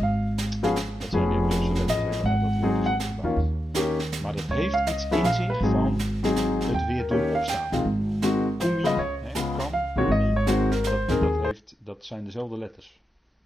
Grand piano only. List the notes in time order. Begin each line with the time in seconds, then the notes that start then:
0.03 F5
0.63 F3 B3 C#4 G#4 F5
1.13 F3 B3 C#4 G#4
1.90 D#5
2.26 F#5
2.62 F#3 C4 D#4 G#4
2.86 F#5
3.24 D#3 A#3 C#4 F4
3.74 D#3 A#3 C#4 G4
4.51 C#5
4.74 F5
4.87 D#5
5.11 F3 B3 C#4 G#4 E5
5.25 F5
5.50 B4
5.62 F#3 C4 D#4 G#4
6.23 F#3 C4 D#4 G#4
6.74 G5
6.99 A#4
7.11 D#3 A#3 C#4 G4 C#5
7.35 F5
7.49 G5
7.72 D#3 G#3 C4 F4
8.23 D#3 G#3 C4 F#4
8.61 C5
8.84 C#3 G#3 B3 F4 D#5
8.99 C#5
9.35 C#3 G#3 B3 F4
9.73 F5
9.96 D#3 G#3 C4 F#4 C#5
10.12 D#5
10.36 C#5
10.46 D#3 G#3 C4 F#4 C5
10.72 A#4
10.87 C5
11.09 D#3 G#3 C4 G#4 A#4
11.23 G#4
11.45 C5